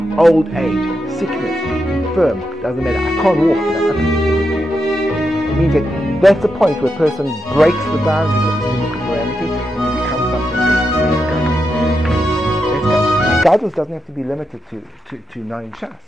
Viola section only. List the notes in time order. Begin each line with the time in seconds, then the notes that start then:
0.12 B4
0.89 B4
1.27 B4
2.04 B4
2.42 B4
3.18 G#4
3.56 G#4
4.33 G4
4.71 G4
5.10 G#4
5.49 G#4
5.87 G4
6.66 G#4
7.05 G#4
7.45 B3 G#4
7.64 D#4 B4
7.84 B3 G#4
8.03 D#4 B4
8.23 B3 G#4
8.42 D#4 B4
8.62 B3 G#4
8.80 D#4 B4
9.00 B3 G#4
9.19 D#4 B4
9.38 B3 G#4
9.57 D#4 B4
9.76 B3 F#4
9.96 D#4
10.15 B3 F#4
10.34 D#4
10.53 B3 F#4
10.72 D#4
10.92 B3 F#4
11.11 D#4
11.30 B3 F#4
11.50 D#4
11.69 B3 F#4
11.88 D#4
12.07 D#4 F#4
12.26 D#4 F#4
12.44 D#4 F#4
12.63 D#4 F#4
12.83 D#4 F#4
13.02 D#4 F#4
13.21 C#4 E4
13.40 C#4 E4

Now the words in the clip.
Old age, sickness, infirm, doesn't matter. I can't walk, but I'm up at 2.30 in the morning. It means that that's the point where a person breaks the boundaries of his physical parameters and he becomes something big. That's gadlus. That's gadlus. Now, gadlus doesn't have to be limited to, to, to knowing Shas.